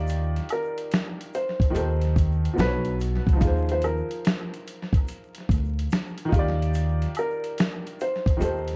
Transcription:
Already playing: D#2 D#3 D#4 F4 G4 D5
0.07 closed hi-hat, shaker
0.36 closed hi-hat
0.49 A#4, closed hi-hat, high woodblock, shaker
0.78 closed hi-hat
0.91 finger snap, snare, closed hi-hat, shaker
1.21 closed hi-hat
1.34 C5, closed hi-hat, shaker
1.60 kick, closed hi-hat
1.70 D#3 D#4 G4
1.75 D#2 A4 C5, closed hi-hat, shaker
2.01 closed hi-hat
2.16 kick, closed hi-hat, shaker
2.45 closed hi-hat
2.53 B2 B3 D#4
2.58 B1 A4 B4 C5, finger snap, snare, closed hi-hat, shaker
2.67 C#5
2.85 closed hi-hat
3.00 closed hi-hat, shaker
3.27 C#2, kick, closed hi-hat
3.33 F3 D#4
3.40 D#2 F4 G#4, kick, closed hi-hat, shaker
3.47 C5
3.69 C5, closed hi-hat
3.82 A#4, closed hi-hat, high woodblock, shaker
4.11 closed hi-hat
4.25 finger snap, snare, closed hi-hat, shaker
4.54 closed hi-hat
4.67 closed hi-hat, shaker
4.93 kick, closed hi-hat
5.08 closed hi-hat, shaker
5.35 closed hi-hat
5.49 D2, kick, closed hi-hat, shaker
5.79 closed hi-hat
5.90 finger snap, snare, closed hi-hat, shaker
6.18 closed hi-hat
6.25 D#3 D#4
6.32 D#2 F4 G4, kick, closed hi-hat, shaker
6.39 D5
6.62 closed hi-hat
6.74 closed hi-hat, shaker
7.02 closed hi-hat
7.15 closed hi-hat, high woodblock, shaker
7.19 A#4
7.44 closed hi-hat
7.58 finger snap, snare, closed hi-hat, shaker
7.87 closed hi-hat
8.00 C5, closed hi-hat, shaker
8.26 kick, closed hi-hat
8.37 D#2 D#3 D#4 G4
8.41 A4 C5, closed hi-hat, shaker
8.68 closed hi-hat

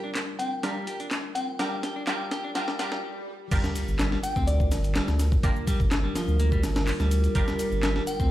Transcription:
Already playing: G3 D4 F4 G4 A#4
0.04 D4
0.15 snare, clap, closed hi-hat
0.39 C4 G5, closed hi-hat
0.63 G3 D4 F4 G4 A#4, snare, closed hi-hat
0.87 G4, closed hi-hat
1.00 D4, closed hi-hat
1.11 snare, clap, closed hi-hat
1.35 C4 G5, closed hi-hat
1.59 G3 D4 F4 G4 A#4 G5, snare, closed hi-hat
1.83 G4, snare, closed hi-hat
1.96 D4
2.07 G3 D4 F4 G4 A#4 G5, snare, clap, closed hi-hat
2.31 G4, snare, closed hi-hat
2.44 D4
2.55 G3 D4 F4 G4 A#4 G5, snare, closed hi-hat, swell
2.68 snare
2.79 G3 D4 F4 G4 A#4 G5, snare, closed hi-hat
2.92 snare
3.51 G1 G3 D4 F4 G4 A#4, kick, closed hi-hat, crash, sub drop, shaker
3.64 snare, shaker
3.75 closed hi-hat, ride, shaker
3.88 G1, shaker
3.99 G3, snare, clap, closed hi-hat, shaker
4.12 G3, snare
4.23 G5, closed hi-hat, ride, shaker
4.36 D2 C4, kick, shaker
4.47 D5, closed hi-hat, shaker
4.60 kick, shaker
4.71 G1, snare, closed hi-hat, ride, shaker
4.84 closed hi-hat, shaker
4.95 G3, snare, clap, closed hi-hat, shaker
5.08 D2, snare, shaker
5.19 snare, closed hi-hat, ride, shaker
5.32 kick, shaker
5.43 G1 A#3 D4 F4 G4 A#4, kick, closed hi-hat, shaker
5.56 shaker
5.67 G3, kick, closed hi-hat, ride, shaker
5.80 G1, kick, shaker
5.91 snare, clap, closed hi-hat, shaker
6.04 G3
6.15 F3, snare, closed hi-hat, ride, shaker
6.28 D2, shaker
6.39 A#3, closed hi-hat, shaker
6.52 G3, kick, shaker
6.63 G1, snare, closed hi-hat, ride, shaker
6.76 snare, shaker
6.87 clap, open hi-hat, shaker
7.00 D2 G3, snare, shaker
7.11 closed hi-hat, ride, shaker
7.24 closed hi-hat, shaker
7.35 G1 G3 D4 F4 G4 A#4, kick, closed hi-hat, shaker
7.48 snare, shaker
7.59 closed hi-hat, ride, shaker
7.72 G1, shaker
7.83 G3, snare, clap, closed hi-hat, shaker
7.96 G3, snare
8.07 G5, closed hi-hat, ride, shaker
8.20 D2 C4, kick, shaker

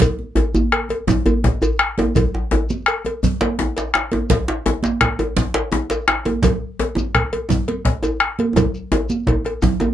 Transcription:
0.00 bombo low, cowbell, djembe tone, low conga, djembe bass, shekere
0.19 djembe slap, high conga
0.35 bombo rim, cowbell, djembe slap, djembe tone, djembe bass
0.55 high conga, djembe bass, shekere
0.72 bombo rim, cowbell, djembe slap
0.89 cowbell, djembe tone, high conga
1.07 bombo rim, high conga, djembe tone, djembe bass, low conga, shekere
1.26 cowbell, high conga, djembe bass, shekere
1.44 bombo rim, bombo low, djembe slap, high conga, djembe tone, shekere
1.62 cowbell, djembe bass, shekere
1.79 bombo rim
1.98 cowbell, high conga, djembe tone
2.15 bombo low, cowbell, djembe slap, high conga, djembe bass, low conga, shekere
2.34 djembe tone
2.51 cowbell, djembe slap, djembe tone, djembe bass
2.69 djembe slap, high conga, shekere
2.86 bombo rim, cowbell, djembe slap, shekere
3.05 cowbell, djembe slap, djembe tone
3.23 djembe bass, low conga, shekere
3.41 cowbell, djembe slap, high conga
3.59 bombo rim, djembe slap, djembe tone
3.77 cowbell, djembe slap, high conga, shekere
3.94 bombo rim, djembe slap
4.12 cowbell, high conga, djembe tone
4.30 bombo low, cowbell, djembe slap, high conga, low conga, djembe bass, shekere
4.48 djembe slap
4.66 cowbell, djembe slap, djembe tone
4.83 djembe slap, high conga, shekere
5.01 bombo rim, bombo low, cowbell, djembe slap
5.19 cowbell, djembe slap, djembe tone
5.37 djembe slap, low conga, djembe bass, shekere
5.54 cowbell, djembe slap
5.72 bombo rim, djembe slap, djembe tone
5.90 cowbell, djembe slap, high conga, shekere
6.08 bombo rim, djembe slap
6.25 cowbell, djembe tone, high conga
6.42 bombo low, cowbell, djembe slap, high conga, low conga, shekere
6.44 djembe slap, djembe bass
6.79 cowbell, djembe slap, djembe tone
6.95 djembe slap, djembe tone, high conga, shekere
7.15 bombo rim, bombo low, cowbell, djembe slap, shekere
7.33 cowbell, djembe slap, djembe tone
7.49 djembe tone, djembe bass, low conga, shekere
7.68 cowbell, high conga
7.85 bombo rim, bombo low, djembe slap, djembe tone
8.03 cowbell, djembe tone, high conga, shekere
8.20 bombo rim, djembe slap
8.39 cowbell, high conga
8.56 bombo rim, bombo low, cowbell, djembe slap, djembe tone, high conga, djembe bass, low conga, shekere
8.74 djembe slap, shekere
8.92 cowbell, djembe slap, djembe tone, shekere
9.10 high conga, shekere
9.27 bombo low, cowbell, djembe tone
9.45 bombo rim, cowbell, djembe tone
9.62 bombo rim, djembe tone, djembe bass, low conga, shekere
9.80 cowbell, djembe tone, high conga, shekere

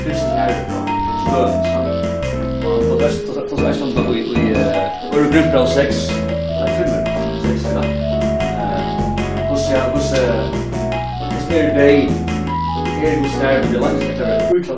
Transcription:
Already playing: C2 C5
0.09 E5, high bongo, high conga, high timbale, long guiro
0.19 A#3 D4 E4 A4
0.29 F5, high bongo, high conga
0.48 G5, high bongo, high conga, high timbale, low timbale, short guiro, claves
0.68 G2 A#3 D4 E4 A4 G5, short guiro
0.87 A#5, high bongo, high conga, high timbale, long guiro, claves
1.06 A#3 D4 E4 A4, high bongo, high conga
1.26 F2 A#3 D4 E4 A4 F5, high bongo, low bongo, high conga, high timbale, low timbale, short guiro
1.45 E5, high bongo, high conga, short guiro
1.65 high bongo, high conga, high timbale, long guiro, claves
1.75 A3 C4 E4 G4 C5
1.84 A3 C4 E4 A4 D5, high conga
2.03 high bongo, high conga, high timbale, low timbale, short guiro
2.22 C2 C5, high timbale, short guiro, claves
2.32 A3 C4 E4 A4
2.42 high bongo, high conga, long guiro
2.61 A#4, high conga, high timbale
2.80 E2, high bongo, low bongo, high conga, low timbale, short guiro
3.00 G#4, high conga, high timbale, short guiro, claves
3.57 E2 B3 D4 E4, low bongo, high conga, high timbale, long guiro, claves
3.96 E2 B3 D4 E4, low bongo, high conga, high timbale, long guiro, claves
4.35 E2 B3 D4 E4, low bongo, high conga, high timbale, claves
4.54 E2 B3 D4 E4 E5, low bongo, high conga, high timbale, long guiro, claves
4.74 G#5, high bongo, high conga, high timbale, long guiro, claves
4.92 F#5, high conga
5.02 B3 C#4 E4 G#4
5.12 high bongo, high conga, high timbale, low timbale, short guiro
5.31 E2 E5, low conga, high timbale, short guiro, claves
5.51 high bongo, high conga, low conga, long guiro
5.60 B3 C#4 E4 G#4
5.71 C#5, high conga, high timbale
5.89 E2, high bongo, low bongo, high conga, low timbale, short guiro
6.09 B3 C#4 E4 A4, high conga, high timbale, short guiro, claves
6.28 D5, high bongo, high conga, high timbale, long guiro
6.48 E5, high bongo, high conga
6.56 B3 D4 F#4 G4
6.67 high bongo, high conga, high timbale, low timbale, short guiro, claves
6.85 A1, short guiro
7.05 high bongo, high conga, high timbale, long guiro, claves
7.14 A#3 C#4 E4 G4
7.25 high bongo, high conga
7.43 D2, high bongo, low bongo, high conga, high timbale, low timbale, short guiro
7.63 A#3 C#4 E4 G4 D5, high bongo, short guiro
7.82 high bongo, high conga, high timbale, long guiro, claves
8.01 E5, high conga
8.11 G#3 C#4 E4 F#4
8.21 high bongo, high conga, high timbale, low timbale, short guiro
8.39 A1 F#5, low conga, high timbale, short guiro, claves
8.58 G#5, high bongo, high conga, long guiro
8.68 G#3 C#4 E4 F#4
8.79 high conga, high timbale
8.98 F#1, high bongo, low bongo, high conga, low timbale, short guiro
9.17 G#3 C#4 E4 F#4, high conga, high timbale, short guiro, claves
9.35 E5, high bongo, high conga, high timbale, long guiro
9.56 high bongo, high conga
9.64 A#3 C#4 E4 G4
9.75 high bongo, high conga, high timbale, low timbale, short guiro, claves
9.95 C#2, short guiro
10.14 high bongo, high conga, high timbale, long guiro, claves
10.22 A#3 C#4 E4 G4
10.34 high conga
10.52 B1, low bongo, high conga, high timbale, low timbale, short guiro
10.72 A#3 C#4 E4 F#4 E5, low bongo, high conga, short guiro
10.92 G#5, high bongo, high conga, high timbale, long guiro, claves
11.12 F#5, high conga
11.20 C#4 D4 F#4 A4
11.31 high bongo, high conga, high timbale, low timbale, short guiro
11.50 F#2 E5, low conga, high timbale, short guiro, claves
11.69 high bongo, high conga, low conga, long guiro
11.78 C#4 D4 F#4 G#4
11.89 F#5, high conga, high timbale
12.07 E2, high bongo, low bongo, high conga, low timbale, short guiro
12.27 C#4 D4 F#4 A4, high conga, high timbale, short guiro, claves
12.46 B5, high bongo, high conga, high timbale, long guiro
12.66 G#5, high bongo, high conga
12.75 B3 D4 F#4 G#4
12.85 high bongo, high conga, high timbale, low timbale, short guiro, claves
13.04 B1, short guiro
13.24 high bongo, high conga, high timbale, long guiro, claves
13.33 B3 D4 F#4 G#4
13.43 high bongo, high conga
13.61 A1, high bongo, low bongo, high conga, high timbale, low timbale, short guiro
13.81 B3 D4 F#4 G#4 C#5, high bongo, short guiro
14.01 high bongo, high conga, high timbale, long guiro, claves
14.20 E5, high conga
14.29 B3 C#4 E4 G#4
14.40 high bongo, high conga, high timbale, low timbale, short guiro

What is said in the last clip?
Christian nära då. Så då så. Och han tar rest tar rest om det i i Öre Grupp 6. Nej, filmer då. 6 är det. Eh Guds ja Guds det är det er Guds nära men det lives extra utan